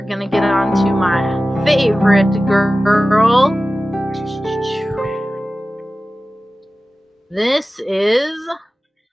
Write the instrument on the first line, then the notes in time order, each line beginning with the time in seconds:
harp
Already playing: C3 B3 E4 G4 B4
0.32 C2 E4
0.72 G2
1.13 C3
1.55 E3
2.01 G3
2.47 C4
2.94 D4
3.44 E4
3.93 G4
4.44 A4
4.97 C5